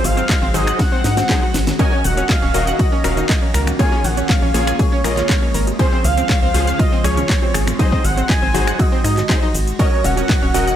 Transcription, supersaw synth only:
0.00 0.51 F#3 loud
0.00 0.51 D#4 loud
0.00 0.51 G#4 medium
0.00 0.51 C5 loud
0.54 1.02 F#3 medium
0.54 1.02 D#4 medium
0.54 1.02 G#4 medium
0.54 1.02 C5 medium
1.29 1.42 F#3 loud
1.29 1.42 D#4 medium
1.29 1.42 G#4 medium
1.29 1.42 C5 loud
1.79 2.51 C#4 loud
1.79 2.51 F#4 medium
1.79 2.51 A#4 medium
1.79 2.51 D#5 loud
2.54 3.02 C#4 medium
2.54 3.02 F#4 medium
2.54 3.02 A#4 medium
2.54 3.02 D#5 loud
3.04 3.76 C#4 medium
3.04 3.76 F#4 medium
3.04 3.76 A#4 medium
3.04 3.76 F5 medium
3.79 4.51 A#3 loud
3.79 4.51 F4 medium
3.79 4.51 G#4 loud
3.79 4.51 C#5 loud
4.54 5.02 A#3 medium
4.54 5.02 F4 medium
4.54 5.02 G#4 medium
4.54 5.02 C#5 medium
5.04 5.76 A#3 medium
5.04 5.76 F4 medium
5.04 5.76 G#4 medium
5.04 5.76 D#5 medium
5.79 6.51 F3 loud
5.79 6.51 C#4 medium
5.79 6.51 G#4 medium
5.79 6.51 C5 loud
6.54 7.02 F3 medium
6.54 7.02 C#4 medium
6.54 7.02 G#4 medium
6.54 7.02 C5 medium
7.04 7.76 F3 medium
7.04 7.76 C#4 medium
7.04 7.76 G#4 medium
7.04 7.76 C#5 medium
7.79 8.51 F#3 loud
7.79 8.51 D#4 medium
7.79 8.51 G#4 medium
7.79 8.51 C5 loud
8.54 9.02 F#3 medium
8.54 9.02 D#4 medium
8.54 9.02 G#4 medium
8.54 9.02 C5 loud
9.29 9.42 F#3 loud
9.29 9.42 D#4 medium
9.29 9.42 G#4 medium
9.29 9.42 C5 loud
9.79 10.51 C#4 loud
9.79 10.51 F#4 medium
9.79 10.51 A#4 medium
9.79 10.51 D#5 loud
10.54 10.75 C#4 medium
10.54 10.75 F#4 medium
10.54 10.75 A#4 medium
10.54 10.75 D#5 loud

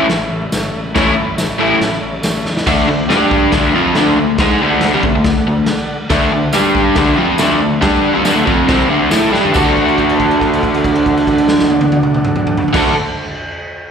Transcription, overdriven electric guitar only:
0.95 1.13 A2 loud
0.95 1.13 E3 loud
0.95 1.13 A3 loud
0.95 1.13 C#4 loud
0.95 1.14 E4 loud
1.59 1.77 A2 medium
1.59 1.77 E3 loud
1.59 1.77 A3 loud
1.59 1.78 C#4 loud
1.59 1.78 E4 loud
2.67 2.87 D3 medium
2.67 2.87 A3 loud
2.67 2.88 D4 loud
2.88 3.06 D3 medium
2.88 3.09 A3 medium
3.09 3.52 G3 medium
3.09 3.52 D4 medium
3.09 3.52 G4 loud
3.52 3.74 D3 loud
3.52 3.74 A3 loud
3.52 3.75 D4 loud
3.75 3.95 F3 medium
3.75 3.96 C4 medium
3.75 3.96 F4 loud
3.96 4.17 D3 medium
3.96 4.17 A3 loud
3.96 4.18 D4 loud
4.18 4.35 D3 medium
4.18 4.35 A3 medium
4.40 4.60 G#3 medium
4.40 4.60 D#4 loud
4.40 4.61 G#4 loud
4.61 4.92 D3 loud
4.61 4.93 A3 loud
4.61 4.93 D4 loud
4.93 5.03 C3 loud
4.93 5.03 G3 loud
5.04 5.14 D3 medium
5.04 5.14 A3 medium
5.15 5.32 D3 medium
5.15 5.32 A3 medium
5.47 5.64 D3 medium
5.47 5.64 A3 medium
6.10 6.31 D3 loud
6.10 6.31 A3 loud
6.10 6.32 D4 loud
6.32 6.49 D3 medium
6.32 6.49 A3 medium
6.54 6.96 G3 medium
6.54 6.96 D4 medium
6.54 6.96 G4 loud
6.98 7.17 D3 loud
6.98 7.18 A3 loud
6.98 7.18 D4 loud
7.18 7.39 F3 loud
7.18 7.39 C4 medium
7.18 7.39 F4 medium
7.39 7.59 D3 medium
7.39 7.60 A3 loud
7.39 7.61 D4 medium
7.61 7.78 D3 medium
7.61 7.78 A3 medium
7.81 8.13 G3 medium
7.81 8.13 D4 loud
7.81 8.14 G4 loud
8.13 8.24 F3 loud
8.13 8.24 C4 loud
8.24 8.35 G3 medium
8.24 8.35 D4 loud
8.34 8.45 D3 medium
8.34 8.46 A3 loud
8.45 8.67 F3 medium
8.45 8.67 C4 loud
8.45 8.68 F4 medium
8.68 8.89 C3 loud
8.68 8.89 G3 loud
8.68 8.89 C4 loud
8.89 9.10 D3 medium
8.89 9.09 A3 medium
8.89 9.11 D4 loud
9.11 9.32 A3 medium
9.11 9.32 E4 medium
9.11 9.32 A4 loud
9.32 9.52 G3 medium
9.32 9.53 D4 medium
9.32 9.54 G4 loud
9.53 12.72 D3 loud
9.53 12.75 D4 loud
9.53 12.75 F#4 loud
9.53 12.77 A4 loud
12.73 12.92 D3 medium
12.73 12.93 D4 loud
12.73 12.94 F#4 loud
12.77 12.94 A4 loud

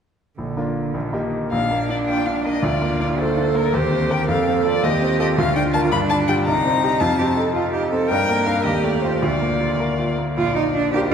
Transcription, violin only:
1.52 1.87 F5 medium
1.90 1.98 D5 medium
2.08 2.27 G5 medium
2.26 2.44 F5 medium
2.45 2.65 D#5 medium
2.64 3.00 D5 medium
3.01 3.08 D5 medium
3.19 3.57 C5 medium
3.56 3.76 A#4 medium
3.74 4.13 C5 medium
4.11 4.28 G5 medium
4.29 4.65 F5 medium
4.66 4.85 D5 medium
4.84 5.19 D#5 medium
5.20 5.27 D#5 medium
5.38 5.55 F5 medium
5.56 5.63 G5 medium
5.74 5.81 A5 medium
5.92 5.99 B5 medium
6.09 6.17 A5 medium
6.28 6.35 G5 medium
6.45 7.02 A#5 medium
7.00 7.37 A5 medium
8.09 8.44 G5 medium
8.46 8.65 F5 medium
8.64 8.85 D#5 medium
8.83 9.03 D5 medium
9.02 9.20 C5 medium
9.21 10.16 D5 medium
10.38 10.90 D5 medium
10.94 11.13 C5 soft

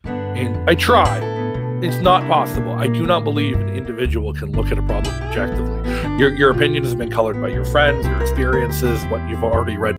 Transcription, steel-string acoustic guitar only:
0.06 0.51 G2 medium
0.06 2.04 D3 soft
0.06 0.35 B3 medium
0.06 1.05 D4 soft
0.36 0.85 B3 soft
0.54 1.00 G2 medium
0.86 1.35 B3 soft
0.86 1.55 E4 medium
1.05 1.50 G2 medium
1.05 1.21 G4 medium
1.21 1.88 A4 medium
1.36 2.02 B3 soft
1.54 1.84 A2 medium
1.84 2.03 B2 medium
1.88 2.03 G4 medium
2.03 2.50 C3 medium
2.03 5.24 G3 soft
2.03 2.33 A#3 soft
2.03 2.70 D4 medium
2.21 3.53 E4 medium
2.35 2.54 A#3 soft
2.55 3.00 C3 medium
2.55 2.83 A#3 soft
2.85 3.03 A#3 medium
3.04 3.49 C3 medium
3.04 3.34 A#3 soft
3.35 3.84 A#3 soft
3.53 3.99 C3 medium
3.53 4.01 E4 soft
3.85 4.02 A#3 soft
4.05 4.50 G2 medium
4.53 4.99 G2 medium
4.53 5.04 D4 medium
4.89 5.54 E4 medium
5.04 5.49 G2 medium
5.04 5.20 G4 medium
5.21 5.87 A4 medium
5.35 5.53 B3 soft
5.54 5.99 G2 medium
5.54 5.83 B3 soft
5.84 6.01 B3 soft
5.84 6.04 G4 medium
6.04 6.49 G2 medium
6.04 6.20 D4 medium
6.21 7.70 G4 medium
6.53 6.99 G2 medium
6.53 8.01 F4 soft
7.03 7.49 G2 medium
7.34 8.01 B3 soft
7.52 7.83 A2 medium
7.83 8.02 B2 medium
7.88 8.03 A#4 medium
8.03 8.49 C3 medium
8.03 9.96 G3 medium
8.03 8.83 C4 medium
8.03 9.01 E4 soft
8.03 8.20 G4 medium
8.20 8.36 A#4 medium
8.36 8.52 G4 medium
8.52 8.98 C3 medium
8.52 8.69 A#4 loud
8.69 8.84 G4 medium
8.83 9.32 C4 soft
8.83 9.85 G4 medium
9.01 9.48 C3 medium
9.01 9.51 E4 soft
9.33 9.82 C4 soft
9.52 9.96 C3 medium
9.52 9.96 E4 soft
9.84 9.96 C4 soft

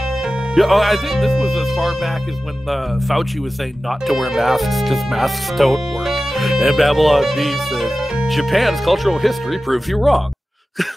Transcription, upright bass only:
0.00 0.20 C2 loud
0.24 1.07 C2 medium
1.11 1.94 C2 loud
1.98 2.82 C2 medium
2.85 3.69 C2 medium
3.73 4.56 C2 medium
4.60 5.44 C2 medium
5.49 6.32 C2 medium
6.36 7.19 C2 medium
7.23 8.06 C2 medium
8.11 8.94 C2 medium
8.98 9.81 C2 medium
9.85 10.33 C2 medium

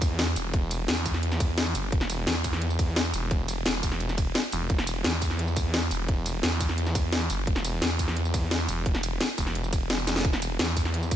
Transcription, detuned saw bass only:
0.00 0.35 E2 loud
0.36 0.87 E1 loud
0.88 1.74 E2 loud
1.75 1.91 F#1 loud
1.92 2.08 E1 loud
2.10 2.26 E1 loud
2.27 3.12 E2 loud
3.14 3.64 E1 loud
3.66 3.82 E1 loud
3.83 4.34 E1 loud
4.52 4.68 E1 loud
4.70 4.86 E1 loud
4.87 5.03 E1 loud
5.04 5.90 E2 loud
5.91 6.42 E1 loud
6.43 7.28 E2 loud
7.30 7.46 F#1 loud
7.47 7.63 E1 loud
7.64 7.80 E1 loud
7.82 8.67 E2 loud
8.69 9.19 E1 loud
9.38 10.23 E1 loud
10.25 10.41 E1 loud
10.42 10.58 E1 loud
10.59 11.16 E2 loud

